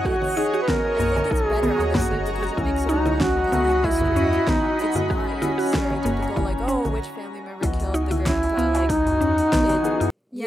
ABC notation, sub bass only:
X:1
M:4/4
L:1/16
Q:1/4=95
K:C#dor
V:1 name="Sub bass" clef=bass
z6 B,,, z B,,,2 z D,, z F,,,2 z | C,,4- C,, z C,,4 E,, z B,,, z3 | z6 F,,, z F,,,2 z A,,, z4 | C,,4- C,, z C,,4 E,, z B,,, z3 |]